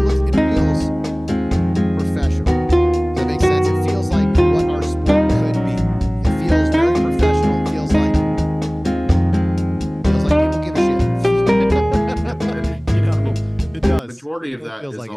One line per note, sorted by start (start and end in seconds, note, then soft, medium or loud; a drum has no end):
0.00 0.29 C2 medium
0.00 0.33 D#3 medium
0.00 0.30 G#3 medium
0.00 0.30 D#4 medium
0.00 0.30 G4 medium
0.00 0.37 G4 medium
0.09 cross-stick medium
0.09 closed hi-hat soft
0.32 0.55 D#2 medium
0.32 1.24 G#3 medium
0.32 1.24 C4 medium
0.32 1.24 F4 medium
0.32 closed hi-hat soft
0.38 1.73 D#4 medium
0.56 0.79 D#2 loud
0.56 1.49 D#3 medium
0.56 kick medium
0.56 closed hi-hat medium
0.80 1.47 D#2 medium
0.80 closed hi-hat soft
1.04 cross-stick medium
1.04 closed hi-hat soft
1.28 1.72 G#3 medium
1.28 1.72 C4 medium
1.28 1.72 F4 medium
1.28 closed hi-hat medium
1.51 2.19 F2 medium
1.51 2.44 D#3 medium
1.51 kick medium
1.51 cross-stick medium
1.51 closed hi-hat medium
1.75 2.43 G#3 medium
1.75 2.43 C4 soft
1.75 2.43 F4 medium
1.75 closed hi-hat soft
1.99 closed hi-hat soft
2.22 2.44 D#2 medium
2.22 closed hi-hat soft
2.46 2.68 D#2 medium
2.46 3.39 D#3 medium
2.46 2.93 B3 medium
2.46 2.94 F#4 medium
2.46 2.94 A#4 medium
2.46 kick medium
2.46 cross-stick medium
2.46 closed hi-hat medium
2.69 3.36 D#2 medium
2.69 3.43 F4 loud
2.69 closed hi-hat soft
2.93 closed hi-hat soft
3.16 3.61 B3 medium
3.16 3.61 F#4 medium
3.16 3.61 A#4 medium
3.16 cross-stick medium
3.16 closed hi-hat soft
3.40 4.08 F#2 medium
3.40 4.33 D#3 medium
3.40 4.09 F#4 loud
3.40 kick medium
3.40 closed hi-hat medium
3.64 4.08 B3 medium
3.64 4.09 F#4 medium
3.64 4.09 A#4 medium
3.64 closed hi-hat soft
3.88 cross-stick medium
3.88 closed hi-hat soft
4.11 4.33 D#2 medium
4.11 5.03 G3 medium
4.11 5.03 C4 medium
4.11 5.03 F4 medium
4.11 closed hi-hat soft
4.35 4.57 D#2 loud
4.35 5.28 D#3 medium
4.35 5.09 F4 medium
4.35 kick medium
4.35 closed hi-hat medium
4.59 5.26 D#2 loud
4.59 closed hi-hat soft
4.82 cross-stick medium
4.82 closed hi-hat soft
5.06 5.51 G3 medium
5.06 5.51 C4 medium
5.06 5.99 D#4 medium
5.06 5.51 F4 medium
5.06 kick medium
5.06 closed hi-hat soft
5.29 5.74 A#1 medium
5.29 5.76 A#2 medium
5.29 kick soft
5.29 cross-stick medium
5.29 closed hi-hat medium
5.53 6.21 F#3 medium
5.53 6.22 C#4 soft
5.53 closed hi-hat soft
5.77 5.99 A1 medium
5.77 closed hi-hat soft
6.01 6.23 A1 medium
6.01 kick soft
6.01 closed hi-hat soft
6.24 6.47 D#2 medium
6.24 7.18 D#3 medium
6.24 6.72 G#3 medium
6.24 6.72 C4 soft
6.24 6.73 F4 medium
6.24 kick medium
6.24 cross-stick medium
6.24 closed hi-hat soft
6.48 7.16 D#2 medium
6.48 6.74 D#4 medium
6.48 closed hi-hat soft
6.72 7.22 F4 medium
6.72 closed hi-hat soft
6.95 7.39 G#3 medium
6.95 7.40 C4 medium
6.95 7.40 F4 medium
6.95 cross-stick medium
6.95 closed hi-hat soft
7.19 7.86 D#2 medium
7.19 8.12 D#3 medium
7.19 7.94 G#4 loud
7.19 kick medium
7.19 closed hi-hat medium
7.42 7.87 G#3 medium
7.42 7.87 C4 medium
7.42 7.87 F4 medium
7.42 closed hi-hat soft
7.66 cross-stick medium
7.66 closed hi-hat soft
7.89 8.13 D#2 medium
7.89 8.81 G#3 medium
7.89 8.81 C4 medium
7.89 8.82 F4 medium
7.89 closed hi-hat soft
7.94 9.31 D#4 medium
8.14 8.36 D#2 medium
8.14 9.07 D#3 medium
8.14 kick medium
8.14 closed hi-hat medium
8.37 9.05 D#2 loud
8.37 closed hi-hat soft
8.62 cross-stick soft
8.62 closed hi-hat soft
8.85 9.29 G#3 medium
8.85 9.29 C4 medium
8.85 9.29 F4 medium
8.85 closed hi-hat medium
9.09 9.76 F2 medium
9.09 10.01 D#3 medium
9.09 kick medium
9.09 cross-stick medium
9.09 closed hi-hat medium
9.33 10.00 G#3 medium
9.33 10.00 C4 medium
9.33 10.00 F4 medium
9.33 closed hi-hat soft
9.57 closed hi-hat soft
9.80 10.02 D#2 medium
9.80 closed hi-hat soft
10.04 10.26 D#2 medium
10.04 10.96 D#3 medium
10.04 10.51 G3 medium
10.04 10.51 C4 medium
10.04 10.52 F4 medium
10.04 kick medium
10.04 cross-stick medium
10.04 closed hi-hat medium
10.27 10.94 D#2 medium
10.27 10.77 D#4 medium
10.27 closed hi-hat soft
10.52 closed hi-hat soft
10.75 11.43 G3 medium
10.75 11.43 C4 medium
10.75 11.43 F4 medium
10.75 11.25 F4 medium
10.75 cross-stick medium
10.75 closed hi-hat soft
10.99 11.66 A#1 medium
10.99 11.91 A#2 medium
10.99 kick medium
10.99 closed hi-hat medium
11.23 11.48 G4 medium
11.23 closed hi-hat soft
11.46 11.78 G3 medium
11.46 11.78 C4 medium
11.46 11.79 F4 medium
11.46 11.71 A#4 medium
11.46 cross-stick medium
11.46 closed hi-hat soft
11.69 11.91 D#2 medium
11.69 13.32 G#4 medium
11.69 closed hi-hat soft
11.93 12.15 D#2 medium
11.93 12.24 G#3 medium
11.93 12.24 A#3 medium
11.93 12.24 E4 medium
11.93 kick medium
11.93 closed hi-hat medium
12.16 12.83 D#2 medium
12.16 closed hi-hat soft
12.40 12.71 G#3 medium
12.40 12.71 A#3 medium
12.40 12.71 E4 medium
12.40 cross-stick medium
12.40 closed hi-hat soft
12.64 kick medium
12.64 closed hi-hat soft
12.87 13.55 G#1 medium
12.87 13.79 G#3 medium
12.87 13.79 A#3 medium
12.87 13.79 E4 medium
12.87 kick medium
12.87 cross-stick medium
12.87 closed hi-hat medium
13.12 closed hi-hat soft
13.35 closed hi-hat soft
13.59 13.81 D#2 medium
13.59 kick medium
13.59 closed hi-hat soft
13.83 13.99 D#2 medium
13.83 13.99 D#3 medium
13.83 13.99 G#3 medium
13.83 13.99 C4 medium
13.83 13.99 G4 medium
13.83 kick medium
13.83 cross-stick medium
13.83 closed hi-hat medium